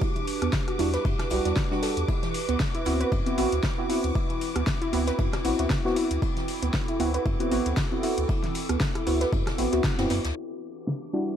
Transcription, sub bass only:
0.42 E2
0.79 E2
1.05 G2
1.31 B1
1.45 E2
1.97 E2
2.49 D2
2.86 D2
3.12 F#2
3.38 A1
3.52 D2
4.04 D2
4.56 D2
4.93 D2
5.19 F#2
5.45 A1
5.59 D2
6.11 D2
6.62 D2
7.00 D2
7.26 F#2
7.51 A1
7.66 D2
8.18 D2
8.70 D2
9.07 D2
9.33 F#2
9.58 A1
9.73 D2
9.99 F#2
10.10 F#2
10.25 D2

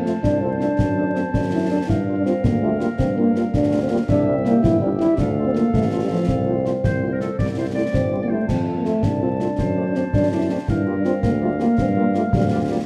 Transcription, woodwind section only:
Already playing: C5 A5
1.88 A#4 F5
4.09 G4 E5
5.18 A4 F5
6.84 C5
7.12 A#4
7.21 A4
7.38 D5
7.57 C5
7.75 D5
8.22 D5
8.29 C5
8.47 A5
9.58 C5
10.69 A#4 F5

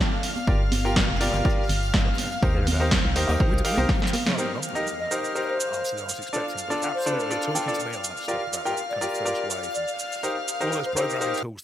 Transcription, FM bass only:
0.47 G1
1.09 F1
1.21 G1
1.34 G1
1.69 G1
2.43 D#2
3.05 C2
3.16 D#2
3.29 D#2
3.53 C2
3.78 C2

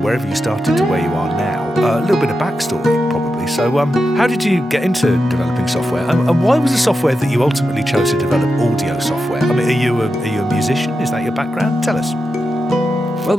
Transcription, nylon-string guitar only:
Already playing: F4
0.31 D#4
0.68 G#4
1.77 F#4
2.13 G#4
2.86 A#4
3.58 G#4
3.96 F#4
7.97 F4
8.32 D#4
9.05 F4
9.42 F#4
11.66 F4
12.72 B4

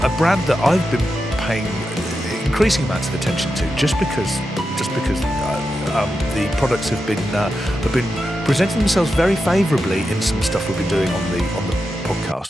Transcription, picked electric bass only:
0.02 A1
1.64 A1
1.98 E2
2.31 A2
2.62 C2
4.25 C2
4.58 G2
4.90 C3
5.23 D2
6.85 D2
7.18 A1
7.49 B1
7.83 A1
9.45 A1
9.79 E2
10.11 A2
10.42 A1
12.05 A1

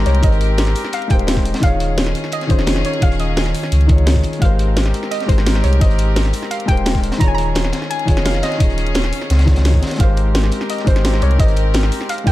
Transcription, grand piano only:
Already playing: G#3 D#4 G4 A#4 C5
0.20 G#3 D#4 G4
0.25 A#4 C5
1.08 G#3 D#4 G4
1.12 A#4 C5
1.60 D#3 D#4 F4
1.64 G#4 C#5
2.47 D#3 D#4 F4
2.51 C#4 G#4
2.99 D#3 D#4 F4
3.04 G#4 C#5
3.86 D#3 D#4 F4
3.91 G#4 C#5
4.39 G#3 D#4 G4
4.43 A#4 C5
5.26 G#3 D#4 G4
5.30 A#4 C5
5.79 G#3 D#4 G4
5.83 A#4 C5
6.66 G#3 D#4 G4
6.70 A#4 C5
7.18 D#3 D#4 F4
7.22 G#4 C#5
8.05 D#3 D#4 F4
8.10 G#4 C#5
8.58 D#3 D#4 F4
8.62 G#4 C#5
9.45 D#3 D#4 F4
9.49 G#4 C#5
9.97 G#3 D#4 G4
10.02 A#4 C5
10.84 G#3 D#4 G4
10.89 A#4 C5
11.37 G#3 D#4 G4
11.41 A#4 C5
12.24 G#3 D#4 G4
12.28 A#4

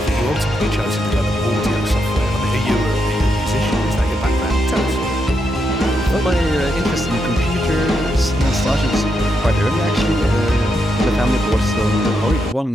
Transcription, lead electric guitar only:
0.36 F5
0.60 D#5
1.11 D#5
1.64 D#5
1.89 C5
2.67 A#4
4.50 C5
4.76 C5
5.27 E5
5.79 G5
6.32 F5
7.11 D#5
7.37 F5
8.68 F5
8.94 D#5
9.44 D#5
9.96 F5
10.49 D#5
11.02 D#5

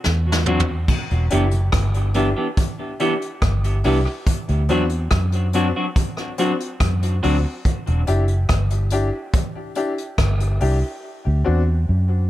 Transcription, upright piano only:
0.46 C4 D4 F#4
1.30 D4 E4 G4
2.15 D4 E4 G4
3.00 D4 E4 G4
3.84 D4 E4 G4
4.69 C4 D4 F#4
5.54 C4 D4 F#4
6.38 C4 D4 F#4
7.23 C4 D4 F#4
8.07 D4 E4 G4
8.92 D4 E4 G4
9.76 D4 E4 G4
10.61 D4 E4 G4
11.44 C4 D4 F#4

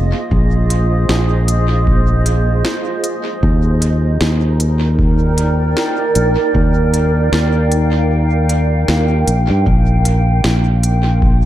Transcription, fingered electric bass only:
Already playing: F1
0.31 A#1
1.09 A#1
3.43 D#2
4.21 D#2
6.16 A#1
6.55 D#2
7.32 D#2
8.88 D#2
9.27 A#1
9.50 G2
9.67 A#1
10.44 A#1

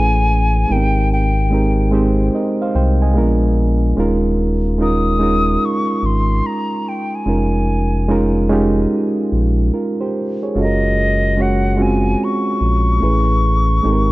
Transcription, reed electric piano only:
Already playing: A3 C#4 E4 G#4 B4
0.68 G#3 B3 D#4 G4 A#4
0.76 C4
1.50 G#3 C4 D#4 G4 A#4
1.91 G#3 C4 D#4 G4 C5
2.35 A#4 D#5
2.62 C5 F5
2.76 C5 G5
3.02 D#5 G#5
3.14 G#3 B3 D4 F4 A#4
3.97 G#3 C#4 D#4 F4 A#4
4.78 G#3 C#4 D#4 F4 A#4
5.19 G#3 C#4 D#4 F4 A#4
7.25 G#3 C#4 D#4 F4 A#4
8.08 G#3 C#4 D#4 F4 A#4
8.49 G#3 C#4 D#4 F4 G4
9.74 F4 A#4
10.01 G4 C5
10.43 G#4 C#5
10.55 G#3 C#4 F4 F#4 A4
10.65 A#4
11.37 G#3 C#4 F#4 C#5
11.77 G#3 C4 C#4 F4 F#4
13.00 A3 C#4 E4 G#4 B4
13.83 G#3 C4 D#4 G4 A4
13.93 A#4

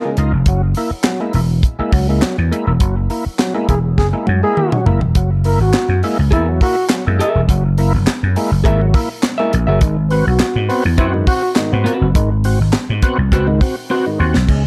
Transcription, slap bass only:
0.17 C#2
0.33 F1
0.46 F#1
0.91 muted slap bass stroke
1.34 E1
1.79 muted slap bass stroke
1.93 C#2
2.23 muted slap bass stroke
2.38 E2
2.67 E1
2.81 F#1
3.26 muted slap bass stroke
3.69 E1
3.98 F#1
4.28 F#2
4.86 F#1
5.02 E1
5.16 F#1
5.60 G#1
5.74 muted slap bass stroke
5.89 F#2
6.19 C#2
6.32 E2
7.07 F#2
7.35 E1
7.49 F#1
7.94 F#1
8.07 muted slap bass stroke
8.23 F#2
8.51 F#1
8.65 G#1
9.54 A#1
9.68 F#1
9.82 G#1
10.27 B1
10.40 muted slap bass stroke
10.56 G#2
10.85 E2
10.98 F#2
11.73 G#2
12.01 F#1
12.15 G#1
12.61 G#1
12.75 muted slap bass stroke
12.90 G#2
13.18 C2
13.32 C#2
14.20 D#2
14.36 B1
14.49 C#2

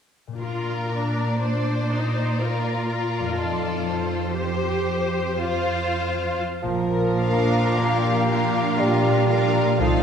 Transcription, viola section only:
0.40 F4
0.92 D4
1.42 D4
1.92 D#4
2.42 F4
4.38 G4
5.46 F4
7.21 D4 F4
8.31 D4 F4
9.30 D4 F4
9.81 D#4 F4

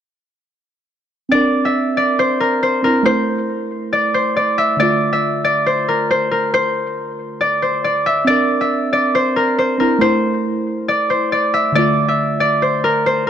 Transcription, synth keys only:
1.29 C4 D4
1.35 A#4
2.83 C4 D4 E4
3.03 A3 E4
3.09 C5
4.77 D3 A3
4.82 F4
8.24 C4 D4
8.30 A#4
9.78 C4 D4 E4
9.98 A3 E4
10.04 C5
11.72 D3 A3
11.78 F4

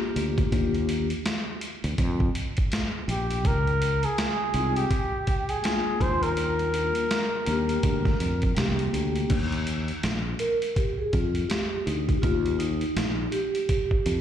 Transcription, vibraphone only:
Already playing: A#3 D4 F4 G4
0.51 A#3 D4 F4 G4
4.52 G#3 C4 D#4 F4
5.62 G#3 A#3 D4 F4
5.98 G3 A#3 D4 F4
6.72 G3 A#3 D4 F4
7.45 G3 A#3 D4 G4
8.55 G3 A#3 D4 G4
10.40 A#4
10.76 G4
10.98 G#4
11.13 F4
11.48 G4
11.86 D#4
12.17 G4
12.22 F4
12.59 D#4
13.32 G4

